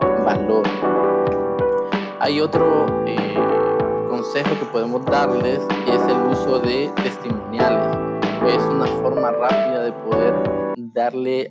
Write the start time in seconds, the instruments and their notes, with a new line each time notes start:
0.01 fingered electric bass E1, upright piano E3 F#3 B3 D4 F#4 C#5, kick
0.08 upright piano G3
0.35 fingered electric bass G1, kick
0.65 snare, clap
0.82 upright piano E3 G3 B3 D4 F#4
0.95 upright piano E3 G3 B3 D4 F#4
1.04 upright piano G4
1.27 fingered electric bass E1, kick
1.59 upright piano B4, kick
1.93 snare, clap
2.24 fingered electric bass G1
2.53 fingered electric bass A1, upright piano E3 A3 B3 C#4 G4, kick
2.88 kick
3.18 snare, clap
3.35 upright piano E3 A3 B3 C#4 G4
3.49 upright piano E3 A3 B3 C#4 A4
3.80 fingered electric bass A1, kick
4.45 snare, clap
5.06 fingered electric bass E1, upright piano E3 F#3 B3 D4 F#4, kick
5.13 upright piano G3
5.40 fingered electric bass G1, kick
5.70 snare, clap
5.87 upright piano E3 G3 B3 D4 F#4
6.00 upright piano E3 G3 B3 D4 F#4
6.09 upright piano G4
6.32 fingered electric bass E1, kick
6.64 kick
6.98 snare, clap
7.30 fingered electric bass G1, kick
7.58 fingered electric bass A1, upright piano E3 A3 B3 C#4 G4 E5, kick, closed hi-hat
7.93 kick
8.23 snare, clap, closed hi-hat
8.41 upright piano E3 A3 B3 C#4 G4
8.54 upright piano E3 A3 B3 C#4 A4
8.85 fingered electric bass A1, kick, closed hi-hat
9.17 upright piano D5
9.49 upright piano E5, snare, clap, closed hi-hat
10.11 fingered electric bass E1, upright piano E3 F#3 B3 D4 F#4 C#5, kick, closed hi-hat
10.19 upright piano G3
10.46 fingered electric bass G1, kick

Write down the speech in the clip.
valor. Hay otro eh, consejo que podemos darles, es el uso de testimoniales es una forma rápida de poder darle